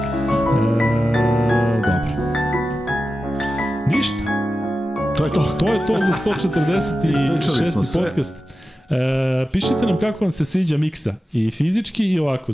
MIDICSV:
0, 0, Header, 1, 2, 480
1, 0, Start_track
1, 0, Key_signature, 3, "minor"
1, 0, Tempo, 347423
1, 1107, Time_signature, 3, 2, 24, 8
1, 8790, Tempo, 393959
1, 10230, Tempo, 414365
1, 12630, Tempo, 382653
1, 14843, End_track
2, 0, Start_track
2, 0, Title_t, "Grand piano"
2, 0, Program_c, 0, 0
2, 0, Control_c, 0, 64, 127
2, 0, Note_on_c, 0, 37, 69
2, 0, Note_on_c, 0, 76, 71
2, 0, Note_on_c, 0, 88, 90
2, 140, Note_off_c, 0, 37, 0
2, 166, Note_on_c, 0, 56, 49
2, 179, Note_on_c, 0, 61, 50
2, 180, Note_on_c, 0, 64, 53
2, 348, Note_off_c, 0, 76, 0
2, 389, Note_off_c, 0, 88, 0
2, 393, Note_on_c, 0, 85, 85
2, 412, Note_on_c, 0, 73, 67
2, 592, Note_off_c, 0, 56, 0
2, 599, Note_off_c, 0, 61, 0
2, 600, Note_off_c, 0, 64, 0
2, 626, Note_off_c, 0, 73, 0
2, 633, Note_off_c, 0, 85, 0
2, 637, Note_on_c, 0, 83, 81
2, 648, Note_on_c, 0, 56, 45
2, 649, Control_c, 0, 64, 0
2, 649, Note_on_c, 0, 71, 61
2, 654, Note_on_c, 0, 61, 47
2, 659, Note_on_c, 0, 64, 50
2, 1069, Note_off_c, 0, 56, 0
2, 1072, Note_off_c, 0, 61, 0
2, 1075, Note_off_c, 0, 64, 0
2, 1083, Note_off_c, 0, 71, 0
2, 1099, Note_off_c, 0, 83, 0
2, 1105, Note_on_c, 0, 95, 90
2, 1113, Note_on_c, 0, 38, 65
2, 1120, Note_on_c, 0, 83, 72
2, 1392, Control_c, 0, 64, 127
2, 1553, Note_off_c, 0, 83, 0
2, 1569, Note_off_c, 0, 38, 0
2, 1577, Note_on_c, 0, 93, 89
2, 1579, Note_off_c, 0, 95, 0
2, 1589, Note_on_c, 0, 54, 51
2, 1594, Note_on_c, 0, 59, 47
2, 1595, Note_on_c, 0, 81, 68
2, 1598, Note_on_c, 0, 66, 53
2, 2018, Note_off_c, 0, 54, 0
2, 2021, Note_off_c, 0, 59, 0
2, 2023, Note_off_c, 0, 66, 0
2, 2035, Note_off_c, 0, 81, 0
2, 2060, Note_off_c, 0, 93, 0
2, 2064, Note_on_c, 0, 92, 84
2, 2076, Note_on_c, 0, 54, 47
2, 2079, Control_c, 0, 64, 0
2, 2084, Note_on_c, 0, 59, 50
2, 2084, Note_on_c, 0, 80, 67
2, 2087, Note_on_c, 0, 66, 53
2, 2495, Note_off_c, 0, 54, 0
2, 2499, Note_off_c, 0, 59, 0
2, 2501, Note_off_c, 0, 66, 0
2, 2513, Note_off_c, 0, 80, 0
2, 2534, Note_on_c, 0, 90, 91
2, 2535, Note_off_c, 0, 92, 0
2, 2542, Note_on_c, 0, 38, 64
2, 2544, Note_on_c, 0, 78, 66
2, 2796, Control_c, 0, 64, 127
2, 2989, Note_off_c, 0, 38, 0
2, 3007, Note_on_c, 0, 54, 44
2, 3009, Note_on_c, 0, 59, 48
2, 3018, Note_on_c, 0, 66, 51
2, 3201, Note_off_c, 0, 78, 0
2, 3244, Note_on_c, 0, 93, 85
2, 3246, Note_off_c, 0, 90, 0
2, 3257, Note_on_c, 0, 81, 66
2, 3450, Note_off_c, 0, 54, 0
2, 3452, Note_off_c, 0, 59, 0
2, 3456, Note_off_c, 0, 66, 0
2, 3484, Note_off_c, 0, 81, 0
2, 3491, Note_on_c, 0, 95, 72
2, 3494, Note_off_c, 0, 93, 0
2, 3503, Note_on_c, 0, 54, 45
2, 3507, Note_on_c, 0, 59, 48
2, 3508, Control_c, 0, 64, 0
2, 3508, Note_on_c, 0, 83, 55
2, 3517, Note_on_c, 0, 66, 48
2, 3935, Note_off_c, 0, 54, 0
2, 3937, Note_off_c, 0, 59, 0
2, 3942, Note_off_c, 0, 66, 0
2, 3951, Note_off_c, 0, 83, 0
2, 3971, Note_on_c, 0, 92, 87
2, 3976, Note_off_c, 0, 95, 0
2, 3986, Note_on_c, 0, 37, 62
2, 3992, Note_on_c, 0, 80, 62
2, 4190, Control_c, 0, 64, 127
2, 4442, Note_off_c, 0, 37, 0
2, 4461, Note_on_c, 0, 56, 44
2, 4471, Note_on_c, 0, 61, 47
2, 4475, Note_on_c, 0, 65, 47
2, 4657, Note_off_c, 0, 80, 0
2, 4697, Note_off_c, 0, 92, 0
2, 4698, Note_on_c, 0, 93, 83
2, 4713, Note_on_c, 0, 81, 63
2, 4908, Note_off_c, 0, 56, 0
2, 4913, Note_off_c, 0, 61, 0
2, 4915, Note_off_c, 0, 65, 0
2, 4941, Note_off_c, 0, 81, 0
2, 4951, Note_off_c, 0, 93, 0
2, 4951, Note_on_c, 0, 95, 79
2, 4965, Note_on_c, 0, 56, 42
2, 4967, Note_on_c, 0, 83, 62
2, 4968, Note_on_c, 0, 61, 43
2, 4971, Control_c, 0, 64, 0
2, 4977, Note_on_c, 0, 65, 46
2, 5390, Note_off_c, 0, 56, 0
2, 5392, Note_off_c, 0, 61, 0
2, 5397, Note_off_c, 0, 65, 0
2, 5405, Note_off_c, 0, 83, 0
2, 5427, Note_on_c, 0, 97, 84
2, 5431, Note_off_c, 0, 95, 0
2, 5435, Note_on_c, 0, 44, 52
2, 5442, Note_on_c, 0, 85, 61
2, 5656, Control_c, 0, 64, 127
2, 5873, Note_off_c, 0, 85, 0
2, 5887, Note_off_c, 0, 44, 0
2, 5892, Note_on_c, 0, 92, 79
2, 5898, Note_off_c, 0, 97, 0
2, 5910, Note_on_c, 0, 56, 42
2, 5914, Note_on_c, 0, 61, 41
2, 5914, Note_on_c, 0, 65, 45
2, 5914, Note_on_c, 0, 80, 58
2, 6346, Note_off_c, 0, 56, 0
2, 6348, Note_off_c, 0, 61, 0
2, 6348, Note_off_c, 0, 65, 0
2, 6389, Note_on_c, 0, 56, 39
2, 6400, Control_c, 0, 64, 0
2, 6401, Note_on_c, 0, 61, 42
2, 6402, Note_on_c, 0, 65, 46
2, 6822, Note_off_c, 0, 56, 0
2, 6822, Note_off_c, 0, 80, 0
2, 6829, Note_off_c, 0, 61, 0
2, 6829, Note_off_c, 0, 65, 0
2, 6853, Note_on_c, 0, 85, 75
2, 6867, Note_off_c, 0, 92, 0
2, 6868, Note_on_c, 0, 38, 54
2, 6869, Note_on_c, 0, 73, 60
2, 7113, Control_c, 0, 64, 127
2, 7313, Note_off_c, 0, 73, 0
2, 7332, Note_off_c, 0, 38, 0
2, 7339, Note_off_c, 0, 85, 0
2, 7340, Note_on_c, 0, 86, 54
2, 7350, Note_on_c, 0, 54, 36
2, 7352, Note_on_c, 0, 74, 43
2, 7357, Note_on_c, 0, 57, 39
2, 7364, Note_on_c, 0, 66, 42
2, 7795, Note_off_c, 0, 54, 0
2, 7799, Note_off_c, 0, 57, 0
2, 7803, Note_off_c, 0, 66, 0
2, 7811, Note_off_c, 0, 74, 0
2, 7832, Note_on_c, 0, 93, 65
2, 7839, Note_off_c, 0, 86, 0
2, 7844, Note_on_c, 0, 54, 36
2, 7844, Note_on_c, 0, 57, 38
2, 7849, Note_on_c, 0, 81, 50
2, 7851, Note_on_c, 0, 66, 38
2, 7864, Control_c, 0, 64, 0
2, 8272, Note_off_c, 0, 54, 0
2, 8272, Note_off_c, 0, 57, 0
2, 8276, Note_off_c, 0, 66, 0
2, 8289, Note_off_c, 0, 81, 0
2, 8300, Note_on_c, 0, 91, 64
2, 8309, Note_on_c, 0, 35, 47
2, 8311, Note_on_c, 0, 79, 51
2, 8313, Note_off_c, 0, 93, 0
2, 8548, Control_c, 0, 64, 127
2, 8769, Note_off_c, 0, 35, 0
2, 8788, Note_on_c, 0, 50, 34
2, 8791, Note_on_c, 0, 59, 36
2, 8794, Note_on_c, 0, 67, 37
2, 8964, Note_off_c, 0, 79, 0
2, 8998, Note_on_c, 0, 90, 62
2, 9004, Note_off_c, 0, 91, 0
2, 9011, Note_on_c, 0, 78, 46
2, 9203, Note_off_c, 0, 50, 0
2, 9205, Note_off_c, 0, 59, 0
2, 9206, Note_off_c, 0, 67, 0
2, 9231, Note_off_c, 0, 78, 0
2, 9242, Note_off_c, 0, 90, 0
2, 9242, Note_on_c, 0, 89, 55
2, 9245, Note_on_c, 0, 37, 43
2, 9245, Note_on_c, 0, 49, 32
2, 9252, Note_on_c, 0, 77, 46
2, 9255, Note_on_c, 0, 56, 29
2, 9260, Note_on_c, 0, 68, 31
2, 9264, Control_c, 0, 64, 0
2, 9491, Control_c, 0, 64, 127
2, 9690, Note_off_c, 0, 49, 0
2, 9695, Note_off_c, 0, 56, 0
2, 9698, Note_off_c, 0, 68, 0
2, 9708, Note_off_c, 0, 77, 0
2, 9720, Note_off_c, 0, 89, 0
2, 9724, Note_off_c, 0, 37, 0
2, 9739, Note_on_c, 0, 89, 62
2, 9744, Note_on_c, 0, 57, 31
2, 9745, Note_on_c, 0, 66, 31
2, 9748, Note_on_c, 0, 54, 37
2, 9748, Note_on_c, 0, 77, 47
2, 9761, Control_c, 0, 64, 0
2, 9988, Control_c, 0, 64, 127
2, 10087, Note_off_c, 0, 54, 0
2, 10133, Note_off_c, 0, 57, 0
2, 10133, Note_off_c, 0, 66, 0
2, 10198, Note_off_c, 0, 77, 0
2, 10225, Note_on_c, 0, 90, 45
2, 10227, Note_off_c, 0, 89, 0
2, 10239, Note_on_c, 0, 49, 40
2, 10240, Note_on_c, 0, 78, 34
2, 10571, Note_off_c, 0, 49, 0
2, 10723, Control_c, 0, 64, 0
2, 10730, Note_on_c, 0, 42, 37
2, 11062, Note_off_c, 0, 42, 0
2, 11463, Control_c, 0, 64, 127
2, 12159, Control_c, 0, 64, 0
2, 12352, Note_off_c, 0, 78, 0
2, 12390, Note_off_c, 0, 90, 0
2, 12634, Note_on_c, 0, 42, 65
2, 12636, Note_on_c, 0, 57, 57
2, 12639, Note_on_c, 0, 49, 53
2, 12648, Note_on_c, 0, 61, 56
2, 12648, Note_on_c, 0, 66, 55
2, 12648, Note_on_c, 0, 69, 54
2, 12801, Control_c, 0, 64, 127
2, 12903, Note_off_c, 0, 42, 0
2, 12904, Note_off_c, 0, 57, 0
2, 12905, Note_off_c, 0, 49, 0
2, 12910, Note_off_c, 0, 66, 0
2, 12910, Note_off_c, 0, 69, 0
2, 12911, Note_off_c, 0, 61, 0
2, 12997, Control_c, 0, 64, 0
2, 14843, End_track
0, 0, End_of_file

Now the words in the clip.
E, dobro. Ništa. To je to. To je to za 146. Ispričali smo sve. podcast. E, pišite nam kako vam se sviđa miksa. I fizički i ovako.